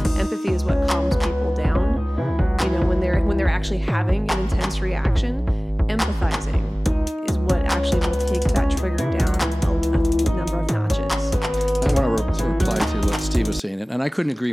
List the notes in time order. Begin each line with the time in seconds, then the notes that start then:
0.05 C#2 D#4 D#5, kick, crash
0.47 C#2
0.69 C#2 C#4 C#5, kick
0.90 clap
1.11 C#2 B3 B4, kick
1.22 clap
1.64 C#2, kick
1.75 C#2 C#4 C#5, kick
1.96 D#4 D#5
2.17 C#3 E3 E4
2.28 C#2
2.39 C#2 F#3 F#4, kick
2.60 E3 E4, clap
2.81 C#2, kick
3.13 C#2, kick
3.45 G#1, kick
3.88 G#2
4.09 G#1, kick
4.30 clap
4.41 A1
4.52 G#1, kick
4.62 clap
5.05 G#2, kick
5.15 G#1, kick
5.37 B1
5.47 G#1, kick
5.79 G#1, kick
6.00 D#2, clap
6.11 G#1
6.22 G#1, kick
6.32 clap
6.54 G#1, kick
6.86 C#2 D#4 D#5, kick, closed hi-hat
7.07 closed hi-hat
7.28 C#2, closed hi-hat
7.49 C#2 C#4 C#5, kick, closed hi-hat
7.71 clap, closed hi-hat
7.92 C#2 B3 B4, kick, closed hi-hat
8.03 clap
8.13 closed hi-hat
8.20 closed hi-hat
8.28 closed hi-hat
8.35 closed hi-hat
8.42 C#2, kick, closed hi-hat
8.49 closed hi-hat
8.56 C#2 C#4 C#5, kick, closed hi-hat
8.77 D#4 D#5, closed hi-hat
8.98 C#3 E3 E4, closed hi-hat
9.09 C#2
9.20 C#2 F#3 F#4, kick, closed hi-hat
9.27 closed hi-hat
9.34 closed hi-hat
9.41 E3 E4, clap, closed hi-hat
9.52 closed hi-hat
9.62 C#2, kick, closed hi-hat
9.83 closed hi-hat
9.94 C#2, kick
10.05 closed hi-hat
10.12 closed hi-hat
10.19 closed hi-hat
10.26 G#1 D#4 D#5, kick, closed hi-hat
10.47 closed hi-hat
10.69 G#2, closed hi-hat
10.90 G#1 C#4 C#5, kick, closed hi-hat
11.11 clap, closed hi-hat
11.22 A1
11.32 G#1 B3 B4, kick, closed hi-hat
11.43 clap
11.54 closed hi-hat
11.61 closed hi-hat
11.68 closed hi-hat
11.75 closed hi-hat
11.82 G#2, kick, closed hi-hat
11.89 closed hi-hat
11.96 G#1 C#4 C#5, kick, closed hi-hat
12.18 B1 D#4 D#5, closed hi-hat
12.28 G#1, kick
12.39 E3 E4, closed hi-hat
12.60 G#1 F#3 F#4, kick, closed hi-hat
12.65 closed hi-hat
12.71 closed hi-hat
12.76 closed hi-hat
12.81 D#2 D#4 D#5, clap, closed hi-hat
12.92 G#1
13.03 G#1, kick, closed hi-hat
13.08 closed hi-hat
13.13 clap, closed hi-hat
13.19 closed hi-hat
13.24 closed hi-hat
13.35 G#1, kick, closed hi-hat
13.45 closed hi-hat
13.52 closed hi-hat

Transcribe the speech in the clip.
Empathy is what calms people down. You know when they're when they're actually having an intense reaction empathizing is what actually will take that trigger down a, a number of notches. I want to, re- to, reply to what Steve was saying, and I couldn't agree